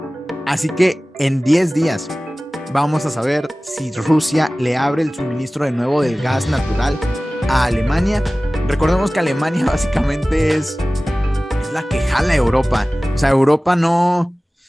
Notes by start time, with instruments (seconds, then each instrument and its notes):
Already playing: downlifter
0.02 balafon C#4 A4
0.14 balafon D4 B4
0.29 grand piano F#2 E3 A3 D4 F#4, cross-stick
0.59 balafon D4 B4
0.69 grand piano F#2 E3 A3 D4 F#4, balafon F#4 D5, cross-stick
1.15 balafon G4 E5
1.43 balafon F#4 D5
1.53 cross-stick
1.71 balafon D4 B4
1.81 grand piano F#2 E3 A3 D4 F#4, balafon C#4 A4
2.09 grand piano E3 B3 D4 G4, shaker
2.27 balafon C#4 A4
2.37 balafon D4 B4, shaker
2.54 grand piano E3 B3 D4 G4, cross-stick, shaker
2.66 shaker
2.83 balafon D4 B4
2.94 grand piano E3 B3 D4 G4, balafon F#4 D5, shaker
3.10 shaker
3.22 shaker
3.39 balafon G4 E5
3.50 cross-stick, shaker
3.66 balafon F#4 D5, shaker
3.78 cross-stick, shaker
3.95 balafon D4 B4
4.05 grand piano F#2 E3 A3 D4 F#4, balafon D4 A4, cross-stick, shaker
4.23 shaker
4.34 grand piano F#2 E3 A3 D4 F#4
4.51 balafon A3 F#4
4.63 balafon C#4 A4
4.78 grand piano F#2 E3 A3 D4 F#4
5.07 balafon C#4 A4
5.18 grand piano F#2 E3 A3 D4 F#4, balafon F#4 D5
5.46 reverse cymbal
5.63 balafon G4 E5
5.91 balafon F#4 D5
6.02 high tom
6.18 balafon D4 B4, mid tom
6.30 grand piano F#2 E3 A3 D4 F#4, balafon C#4 A4, mid tom
6.46 floor tom
6.58 sub bass G1, grand piano E3 B3 D4 G4, alto saxophone G4, kick, downlifter, shaker
6.75 balafon C#4 A4
6.86 balafon D4 B4, shaker
7.02 sub bass A1, grand piano E3 B3 D4 G4, alto saxophone B4, cross-stick, shaker
7.15 shaker
7.31 balafon D4 B4
7.42 sub bass B1, grand piano E3 B3 D4 G4, balafon F#4 D5, alto saxophone D5, kick, shaker
7.58 shaker
7.71 sub bass G1, alto saxophone D5, kick, shaker
7.87 balafon G4 E5, alto saxophone A4
7.98 alto saxophone B4, kick, cross-stick, shaker
8.15 sub bass G1, balafon F#4 D5, mid tom, shaker
8.26 kick, cross-stick, clap, shaker
8.43 sub bass E1, balafon D4 B4
8.54 sub bass F#1, grand piano E3 A3 D4 F#4, balafon D4 A4, cross-stick, shaker
8.71 shaker
8.82 grand piano E3 A3 D4 F#4, alto saxophone A4, kick, shaker
9.00 balafon C#4 A4
9.10 balafon D4 B4, shaker
9.26 grand piano E3 A3 D4 F#4, alto saxophone B4, cross-stick, shaker
9.39 shaker
9.56 balafon D4 B4
9.66 sub bass E1, grand piano E3 A3 D4 F#4, balafon F#4 D5, alto saxophone D5, kick, cross-stick, shaker
9.83 shaker
9.95 kick, shaker
10.12 balafon G4 E5
10.23 sub bass E1, alto saxophone A4, kick, shaker
10.39 balafon F#4 D5, mid tom, shaker
10.50 cross-stick, clap, shaker
10.68 balafon D4 B4
10.79 sub bass F#1, grand piano E3 A3 D4 F#4, balafon C#4 A4, shaker
10.95 shaker
11.07 sub bass G1, grand piano E3 B3 D4 G4, alto saxophone G4, kick, shaker
11.24 balafon C#4 A4
11.34 balafon D4 B4, shaker
11.51 sub bass A1, grand piano E3 B3 D4 G4, alto saxophone B4, cross-stick, shaker
11.63 shaker
11.80 balafon D4 B4
11.91 sub bass B1, grand piano E3 B3 D4 G4, balafon F#4 D5, alto saxophone D5, kick, shaker
12.07 shaker
12.19 sub bass G1, alto saxophone D5, kick, shaker
12.36 balafon G4 E5, alto saxophone A4
12.47 alto saxophone B4, kick, cross-stick, shaker
12.63 sub bass G1, balafon F#4 D5, mid tom, shaker
12.75 kick, cross-stick, clap, shaker
12.91 sub bass E1, balafon D4 B4
13.03 sub bass F#1, grand piano E3 A3 D4 F#4, balafon D4 A4, cross-stick, shaker
13.20 shaker